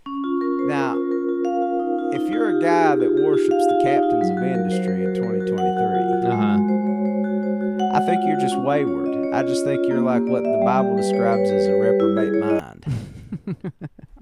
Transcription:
\new Staff \with { instrumentName = "Vibraphone" } { \time 3/4 \key des \major \tempo 4 = 86 << { r2 f''8 r8 | r2 f''8 r8 | r2 ges''8 r8 | r2 ges''8 r8 |
r8. ees''16 r4. r16 fes''16 | r8. des''16 r4. r16 ees''16 | } \\ { des'16 f'16 bes'16 c''16 bes'16 f'16 bes'16 f'8 f'16 ees'16 f'16 | ees'16 f'16 g'16 aes'16 g'16 f'16 g'16 f'8 f'16 ees'16 f'16 | ges16 ges'16 bes'16 c''16 bes'16 ges'16 bes'16 ges'8 ges'16 f'16 ges'16 | aes16 ges'16 c''16 des''16 c''16 ges'16 c''16 ges'8 ges'16 f'16 ges'16 |
des'16 f'16 des''8 des''16 f'16 des''16 f'16 bes16 g'16 d''8 | g16 g'16 b'8 b'16 g'16 b'16 g'16 e'16 gis'16 cis''8 | } >> }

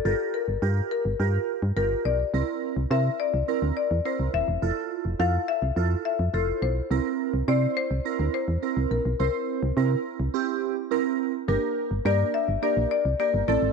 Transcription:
<<
  \new Staff \with { instrumentName = "Marimba" } { \time 4/4 \key g \dorian \tempo 4 = 105 a'8 bes'4 bes'4. bes'8 d''8~ | d''4 e''8 d''4 d''8 c''8 e''8~ | e''4 f''8 e''4 e''8 a'8 c''8~ | c''4 d''8 c''4 c''4 bes'8 |
bes'2. r4 | bes'4 d''8 e''8 d''8 d''8 d''8 d''8 | }
  \new Staff \with { instrumentName = "Synth keys" } { \time 4/4 \key g \dorian <f' g' bes'>8 r8 <f' g' bes'>8 r8 <f' g' bes'>8 r8 <f' g' bes'>8 r8 | <c' e' bes'>8 r8 <c' e' bes'>8 r8 <c' e' bes'>8 r8 <c' e' bes'>8 r8 | <e' f' a'>8 r8 <e' f' a'>8 r8 <e' f' a'>8 r8 <e' f' c''>8 r8 | <c' e' bes'>8 r8 <c' e' c''>8 r8 <c' e' bes'>8 r8 <c' e' bes'>8 r8 |
<c' e' c''>8 r8 <c' e' bes'>8 r8 <c' e' g'>8 r8 <c' e' bes'>8 r8 | <bes d' g' bes'>8 r8 <bes d' g' bes'>8 r8 <bes d' g' bes'>8 r8 <bes d' g' bes'>8 <a c' e' a'>8 | }
  \new Staff \with { instrumentName = "FM bass" } { \clef bass \time 4/4 \key g \dorian g,,16 r8 g,,16 g,8 r16 g,,16 g,8 r16 g,16 g,,8 b,,8 | c,16 r8 c,16 c8 r16 c,16 r16 d,16 r16 e,16 r16 c,16 ees,,16 e,,16 | f,,16 r8 f,,16 f,8 r16 c,16 f,8 r16 f,16 f,,8 b,,8 | c,16 r8 c,16 c8 r16 c,16 r16 d,16 r16 e,16 r16 c,16 bes,,16 b,,16 |
c,16 r8 c,16 c8 r16 c,16 r2 | g,,16 r8 g,,16 g,8 r16 g,,16 r16 bes,,16 r16 c,16 r16 g,,16 a,,16 aes,,16 | }
>>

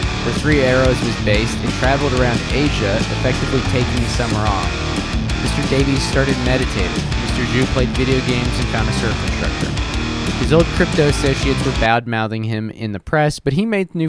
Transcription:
<<
  \new Staff \with { instrumentName = "Distorted electric guitar" } { \clef bass \time 4/4 \tempo 4 = 181 <d, a, d>4 <d, a,>8 <a, e a>8 <fis, cis fis>8 <d, a, d>8 <ees, bes, ees>8 <d, a,>8 | <d, a, d>8 <d, a,>8 <g, d g>8 <d, a, d>8 <fis, cis fis>8 <d, a, d>8 <ees, bes, ees>8 <fis, cis fis>8 | <g, d g>4 <a, e a>4 <ees, bes, ees>4 <ges, des ges>8 <ees, bes, ees>8 | <d, a, d>8 <ees, bes, ees>8 <d, a,>8 <d, a, d>8 <ees, bes, ees>4 <d, a, d>8 <d, a,>8 |
<ees, bes, ees>8 <a, e a>8 <d, a, d>8 <g, d g>8 <a, e a>8 <c g c'>4 <fis, cis fis>8 | <d, a, d>8 <ees, bes, ees>8 <d, a,>8 <d, a, d>8 <ees, bes, ees>4 <d, a, d>8 <d, a,>8 | <ees, bes, ees>8 <a, e a>8 <d, a, d>8 <g, d g>8 <a, e a>8 <c g c'>4 <fis, cis fis>8 | <d, a, d>8 <ees, bes, ees>8 <d, a,>8 <d, a, d>8 <ees, bes, ees>4 <d, a, d>8 <d, a,>8 |
<ees, bes, ees>8 <a, e a>8 <d, a, d>8 <g, d g>8 <a, e a>8 <c g c'>4 <fis, cis fis>8 | }
  \new Staff \with { instrumentName = "Distorted electric guitar" } { \clef bass \time 4/4 <d, a, d>4 <d, a,>8 <a, e a>8 <fis, cis fis>8 <d, a, d>8 <ees, bes, ees>8 <d, a,>8 | <d, a, d>8 <d, a,>8 <g, d g>8 <d, a, d>8 <fis, cis fis>8 <d, a, d>8 <ees, bes, ees>8 <fis, cis fis>8 | <g, d g>4 <a, e a>4 <ees, bes, ees>4 <ges, des ges>8 <ees, bes, ees>8 | <d, a, d>8 <ees, bes, ees>8 <d, a,>8 <d, a, d>8 <ees, bes, ees>4 <d, a, d>8 <d, a,>8 |
<ees, bes, ees>8 <a, e a>8 <d, a, d>8 <g, d g>8 <a, e a>8 <c g c'>4 <fis, cis fis>8 | <d, a, d>8 <ees, bes, ees>8 <d, a,>8 <d, a, d>8 <ees, bes, ees>4 <d, a, d>8 <d, a,>8 | <ees, bes, ees>8 <a, e a>8 <d, a, d>8 <g, d g>8 <a, e a>8 <c g c'>4 <fis, cis fis>8 | <d, a, d>8 <ees, bes, ees>8 <d, a,>8 <d, a, d>8 <ees, bes, ees>4 <d, a, d>8 <d, a,>8 |
<ees, bes, ees>8 <a, e a>8 <d, a, d>8 <g, d g>8 <a, e a>8 <c g c'>4 <fis, cis fis>8 | }
  \new Staff \with { instrumentName = "Fingered electric bass" } { \clef bass \time 4/4 d,,4 d,,8 a,,8 fis,,8 d,,8 ees,,8 d,,8 | d,,8 d,,8 g,,8 d,,8 fis,,8 d,,8 ees,,8 fis,,8 | g,,4 a,,4 ees,,4 ges,,8 ees,,8 | d,,8 ees,,8 d,,8 d,,8 ees,,4 d,,8 d,,8 |
ees,,8 a,,8 d,,8 g,,8 a,,8 c,4 fis,,8 | d,,8 ees,,8 d,,8 d,,8 ees,,4 d,,8 d,,8 | ees,,8 a,,8 d,,8 g,,8 a,,8 c,4 fis,,8 | d,,8 ees,,8 d,,8 d,,8 ees,,4 d,,8 d,,8 |
ees,,8 a,,8 d,,8 g,,8 a,,8 c,4 fis,,8 | }
  \new DrumStaff \with { instrumentName = "Drums" } \drummode { \time 4/4 <cymc bd>4 <cymc sn>8 bd8 cymc8 bd8 <cymc sn>4 | <cymc bd>4 <cymc sn>8 bd8 cymc8 bd8 <cymc sn>8 bd8 | <cymc bd>4 <cymc sn>4 sn4 toml8 tomfh8 | <cymc bd>8 bd8 <rb sn>8 bd8 <bd rb>4 <rb sn>8 bd8 |
<bd rb>8 bd8 <rb sn>8 bd8 <bd rb>8 bd8 <rb sn>8 bd8 | <bd rb>8 bd8 <rb sn>8 bd8 <bd rb>4 <rb sn>8 bd8 | <bd rb>8 bd8 <rb sn>8 bd8 <bd rb>8 bd8 sn8 tomfh8 | <bd rb>8 bd8 <rb sn>8 bd8 <bd rb>4 <rb sn>8 bd8 |
<bd rb>8 bd8 <rb sn>8 bd8 <bd rb>8 bd8 <rb sn>8 bd8 | }
>>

